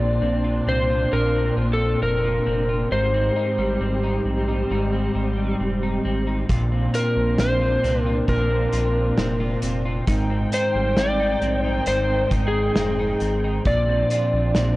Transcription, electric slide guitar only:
0.00 0.68 D5 medium
0.69 1.14 C5 medium
1.13 1.54 A#4 medium
1.73 2.02 A4 medium
2.03 2.87 A#4 medium
2.92 5.56 C5 medium
6.95 7.40 A#4 medium
7.40 8.01 C5 medium
8.01 8.25 A#4 medium
8.29 9.59 A#4 medium
10.54 10.99 C5 medium
10.99 11.64 D5 medium
11.64 11.88 C5 medium
11.88 12.29 C5 medium
12.48 13.70 G#4 medium
13.67 14.76 D5 medium

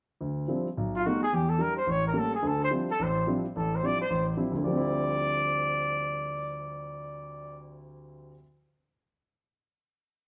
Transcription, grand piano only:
0.21 0.45 D2 medium
0.48 0.66 F3 soft
0.48 0.67 G3 soft
0.48 0.67 C4 soft
0.48 0.67 D4 soft
0.48 0.67 E4 soft
0.77 1.01 B1 medium
1.06 1.23 G3 soft
1.06 1.23 A3 soft
1.06 1.23 B3 soft
1.06 1.23 D#4 soft
1.33 1.56 E2 medium
1.59 1.77 G3 soft
1.59 1.77 D4 soft
1.59 1.77 E4 soft
1.87 2.11 A1 medium
2.13 2.32 G3 soft
2.13 2.32 A3 soft
2.13 2.33 A#3 soft
2.13 2.33 C#4 medium
2.43 2.66 D2 medium
2.43 2.66 D3 medium
2.71 2.89 F3 soft
2.71 2.88 G3 soft
2.71 2.89 C4 soft
2.71 2.89 D4 soft
2.71 2.89 E4 soft
2.99 3.22 A1 medium
3.27 3.44 F3 soft
3.27 3.44 G3 soft
3.27 3.44 C4 soft
3.27 3.45 D4 soft
3.27 3.45 E4 medium
3.56 3.78 A1 medium
3.83 4.00 F3 soft
3.83 4.00 G3 soft
3.83 4.00 C4 soft
3.83 4.00 D4 soft
3.83 4.00 E4 soft
4.10 4.33 A1 medium
4.37 4.54 F3 soft
4.37 4.55 G3 soft
4.37 4.54 C4 soft
4.37 4.55 D4 soft
4.37 4.55 E4 medium
4.51 8.29 D2 medium
4.57 8.32 D3 soft
4.62 8.34 F3 medium
4.67 8.37 G3 medium
4.72 8.39 C4 medium
4.77 8.42 E4 medium

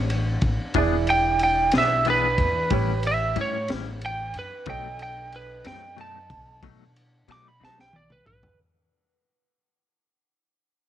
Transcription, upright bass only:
0.00 0.39 A1 medium
0.42 0.57 A1 medium
0.75 1.69 E1 medium
1.74 2.35 B1 medium
2.38 2.68 E2 medium
2.71 3.32 A1 medium
3.36 3.66 A2 medium
3.70 4.31 A1 loud
4.35 4.50 F#2 medium
4.66 5.61 B1 loud
5.65 6.27 F#2 medium
6.30 6.60 B1 medium
6.63 7.24 B2 medium
7.28 7.58 B2 medium
7.61 8.23 B1 medium
8.26 8.42 B1 medium

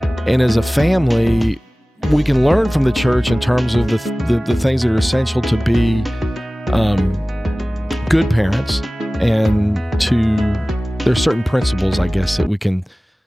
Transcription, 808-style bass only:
0.03 0.45 D#2 loud
0.48 0.81 C#2 loud
0.79 1.37 B1 loud
2.03 2.47 G#1 loud
2.50 2.92 A#1 loud
2.96 3.29 B1 medium
3.27 3.85 C#2 loud
4.20 4.35 C#2 medium
4.51 4.94 E2 loud
4.98 5.40 D#2 loud
5.43 5.76 C#2 loud
5.74 6.32 B1 loud
6.67 6.95 B1 loud
6.98 7.41 G#1 loud
7.45 7.87 A#1 loud
7.91 8.23 B1 medium
8.22 8.79 C#2 loud
9.14 9.29 C#2 medium
9.45 9.89 E2 loud
9.92 10.34 D#2 loud
10.38 10.70 C#2 loud
10.69 11.27 B1 loud
11.62 11.90 B1 medium
11.93 12.36 G#1 loud
12.40 12.47 A#1 loud

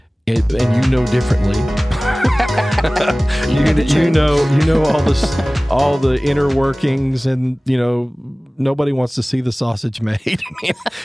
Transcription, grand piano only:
0.59 0.79 G#3 medium
0.59 0.79 F#4 medium
0.59 0.79 G#4 medium
0.59 0.79 B4 medium
0.59 0.79 D#5 medium
0.97 1.28 G#3 medium
0.97 1.28 F#4 medium
0.97 1.28 G#4 medium
0.97 1.28 B4 medium
0.97 1.28 D#5 medium
1.30 1.65 G#3 medium
1.30 1.65 F#4 medium
1.30 1.65 G#4 medium
1.30 1.65 B4 medium
1.30 1.65 D#5 loud
1.68 1.86 G#3 medium
1.68 1.86 F#4 medium
1.68 1.86 G#4 medium
1.68 1.86 B4 medium
1.68 1.86 D#5 medium
2.01 2.15 G#3 medium
2.01 2.15 F#4 medium
2.01 2.15 G#4 medium
2.01 2.15 B4 medium
2.01 2.15 F#5 medium
2.48 2.68 G#3 medium
2.48 2.68 F#4 medium
2.48 2.68 G#4 medium
2.48 2.68 B4 medium
2.48 2.68 D#5 medium
2.86 3.17 G#3 medium
2.86 3.17 F#4 medium
2.86 3.17 G#4 medium
2.86 3.17 B4 medium
2.86 3.17 D#5 loud
3.19 3.54 G#3 medium
3.19 3.54 F#4 medium
3.19 3.54 G#4 medium
3.19 3.54 B4 medium
3.19 3.54 D#5 loud
3.57 3.75 G#3 medium
3.57 3.75 F#4 medium
3.57 3.75 G#4 medium
3.57 3.75 B4 medium
3.57 3.75 D#5 medium
3.90 4.04 C#3 medium
3.90 4.04 F4 medium
3.90 4.04 G#4 medium
3.90 4.04 B4 medium
3.90 4.04 D#5 medium
4.37 4.57 C#3 medium
4.37 4.57 F4 medium
4.37 4.57 G#4 medium
4.37 4.57 B4 medium
4.37 4.57 C#5 medium
4.75 5.06 C#3 medium
4.75 5.06 F4 medium
4.75 5.06 G#4 medium
4.75 5.06 B4 medium
4.75 5.06 C#5 loud
5.08 5.43 C#3 medium
5.08 5.43 F4 medium
5.08 5.43 G#4 medium
5.08 5.43 B4 medium
5.08 5.43 C#5 loud
5.46 5.64 C#3 medium
5.46 5.64 F4 medium
5.46 5.64 G#4 medium
5.46 5.64 B4 medium
5.46 5.64 C#5 medium
5.79 5.93 F#3 medium
5.79 5.93 E4 medium
5.79 5.93 F#4 medium
5.79 5.93 B4 medium
5.79 5.93 D#5 medium
6.26 6.46 F#3 medium
6.26 6.46 E4 medium
6.26 6.46 F#4 medium
6.26 6.46 B4 medium
6.26 6.46 C#5 loud
6.64 6.95 F#3 medium
6.64 6.95 E4 medium
6.64 6.95 F#4 medium
6.64 6.95 B4 medium
6.64 6.95 C#5 loud
6.97 7.19 F#3 medium
6.97 7.19 E4 medium
6.97 7.19 F#4 medium
6.97 7.19 B4 medium
6.97 7.19 C#5 loud
7.21 7.35 F#3 medium
7.21 7.35 E4 medium
7.21 7.35 F#4 medium
7.21 7.35 B4 medium
7.21 7.35 D#5 loud
7.58 7.68 F#3 medium
7.58 7.68 E4 medium
7.58 7.68 F#4 medium
7.58 7.68 B4 medium
7.58 7.68 D#5 medium

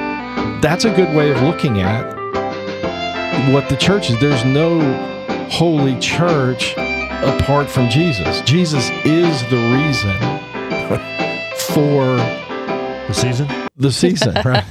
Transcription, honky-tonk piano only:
0.00 0.33 G3 medium
0.00 0.34 A3 medium
0.00 0.34 B3 medium
0.00 0.34 D4 medium
0.00 0.34 G4 medium
1.18 1.33 E3 medium
1.18 1.33 G3 medium
1.18 1.34 C4 medium
1.18 1.34 E4 medium
1.18 1.34 G4 medium
3.14 3.77 F3 medium
3.14 3.78 A3 medium
3.14 3.78 C4 medium
3.14 3.78 E4 medium
3.14 3.79 F4 medium
4.79 5.09 G3 medium
4.79 5.09 C4 medium
4.79 5.09 D4 medium
4.79 5.10 F4 medium
4.79 5.10 G4 medium
6.10 6.26 G3 medium
6.10 6.26 C4 medium
6.10 6.26 D4 medium
6.10 6.27 F4 medium
6.10 6.27 A4 medium
7.09 7.72 G3 medium
7.09 7.72 B3 medium
7.09 7.73 C4 medium
7.09 7.73 E4 medium
7.09 7.73 G4 medium
10.54 11.16 G3 medium
10.54 11.17 A3 medium
10.54 11.17 C4 medium
10.54 11.17 E4 medium
10.54 11.17 G4 medium
12.49 13.12 A3 medium
12.49 13.13 C4 medium
12.49 13.13 D4 medium
12.49 13.13 E4 medium
12.49 13.13 G4 medium
13.49 13.68 B3 medium
13.49 13.68 C4 medium
13.49 13.68 D4 medium
13.49 13.68 E4 medium
13.49 13.68 G4 medium

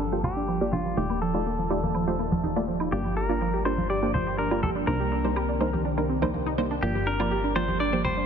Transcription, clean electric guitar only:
0.00 0.24 A4 loud
0.24 0.74 G4 medium
0.73 0.98 F4 medium
0.97 1.20 G4 medium
1.22 2.64 A4 medium
2.92 3.16 G4 medium
3.17 3.65 A#4 loud
3.65 3.89 C5 loud
3.90 4.14 D5 loud
4.14 4.38 C5 medium
4.38 4.63 A#4 medium
4.63 4.70 A4 medium
4.87 5.81 A#4 medium
6.83 7.08 G4 medium
7.07 7.55 A#4 loud
7.56 7.80 C5 loud
7.80 8.03 D5 loud
8.05 8.26 C5 medium

